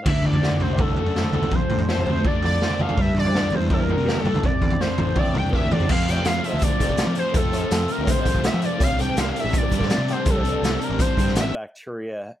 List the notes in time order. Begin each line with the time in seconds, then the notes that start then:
0.06 D2 D3 E5 B6, kick, floor tom, crash
0.23 D2 D5 A6, floor tom
0.33 floor tom
0.43 F#4, snare
0.51 floor tom
0.60 C2 A3 C5 G6, floor tom
0.78 D4 A4 E6, kick, floor tom
0.97 F#4, floor tom
1.06 F#2
1.16 C5, snare
1.24 mid tom
1.32 D2 F#4, floor tom, mid tom
1.41 C2, floor tom, mid tom
1.51 F2 F3 C5 G6, kick, floor tom
1.69 A2, floor tom
1.79 floor tom
1.89 A4 C5 G6, snare
1.98 floor tom
2.06 D2 A3, floor tom
2.25 D4 D5 A6, kick, floor tom
2.42 F2 A4 D5 A6, floor tom
2.62 C5, snare
2.70 mid tom
2.79 A4 F5 C7, floor tom, mid tom
2.89 floor tom, mid tom
2.97 G2 G3 E5 B6, kick, floor tom
3.14 G2, floor tom
3.19 D5 A6
3.25 floor tom
3.35 D4, snare
3.43 floor tom
3.51 E2 G3, floor tom
3.55 C5 G6
3.70 A#3 A#4 F6, kick, floor tom
3.89 D4, floor tom
3.97 C3
4.08 G4, snare
4.17 A4 E6, mid tom
4.24 G2 D4, floor tom, mid tom
4.34 C#2, floor tom, mid tom
4.43 C2 C3 D5 A6, kick, floor tom
4.61 E2, kick, floor tom
4.71 floor tom
4.81 D4 C5 G6, snare
4.98 A1 E3, floor tom, mid tom
5.16 C4 D5 A6, kick, floor tom
5.34 C2 D4 G5 D7, floor tom
5.52 D2 G4 E5 B6, kick
5.71 E2 D4 D5 A6, floor tom, mid tom
5.80 floor tom
5.89 F2 C3 F3 A3 C4 F4 F5 C7, kick, crash
6.08 F2 C3 F3 A3 C4 F4 G5 D7, closed hi-hat
6.25 F2 C3 F3 A3 C4 F4 F5 C7, snare, closed hi-hat
6.43 F2 C3 F3 A3 C4 F4 E5 B6, closed hi-hat
6.53 D2
6.61 F2 C3 F3 A3 C4 F4 D5 A6, kick, closed hi-hat
6.80 C2 F2 C3 F3 A3 C4 F4, kick, closed hi-hat
6.89 kick
6.97 F2 C3 F3 A3 C4 F4, snare, closed hi-hat
7.07 F3
7.15 F2 C3 F3 A3 C4 F4 C5 G6, closed hi-hat
7.34 F2 C3 F3 A3 C4 F4 A4 E6, kick, closed hi-hat
7.53 F2 C3 F3 A3 C4 F4, closed hi-hat
7.71 F2 C3 F3 A3 C4 F4, snare, closed hi-hat
7.88 F2 C3 F3 A3 C4 F4 A#4 F6, closed hi-hat
7.99 D2
8.07 F2 C3 F3 A3 C4 F4 C5 G6, kick, closed hi-hat
8.25 C2 F2 C3 F3 A3 C4 F4, kick, closed hi-hat
8.35 kick
8.43 F2 C3 F3 A3 C4 F4 E5 B6, snare, closed hi-hat
8.54 F3
8.62 F2 C3 F3 A3 C4 F4 D5 A6, closed hi-hat
8.80 C2 C3 G3 C4 D4 F5 C7, kick, closed hi-hat
8.99 C3 G3 C4 D4 G5 D7, closed hi-hat
9.17 C2 C3 G3 C4 D4 F5 C7, snare, closed hi-hat
9.36 C3 G3 C4 D4 E5 B6, closed hi-hat
9.44 A1
9.53 C3 G3 C4 D4, kick, closed hi-hat
9.58 D5 A6
9.71 G2 C3 G3 C4 D4, kick, closed hi-hat
9.81 kick, snare
9.90 C3 G3 C4 D4, snare, closed hi-hat
9.98 C3
10.08 C3 G3 C4 D4, snare, closed hi-hat
10.12 C5 G6
10.25 C2 C3 G3 C4 D4, kick, closed hi-hat
10.30 A4 E6
10.43 C3 G3 C4 D4, closed hi-hat
10.62 C2 C3 G3 C4 D4, snare, closed hi-hat
10.80 C3 G3 C4 D4 A#4 F6, closed hi-hat
10.90 A1
10.98 C3 G3 C4 D4 C5 G6, kick, closed hi-hat
11.17 G2 C3 G3 C4 D4, kick, closed hi-hat
11.28 snare
11.34 A1 C3 G3 C4 D4, snare, closed hi-hat
11.40 E5 B6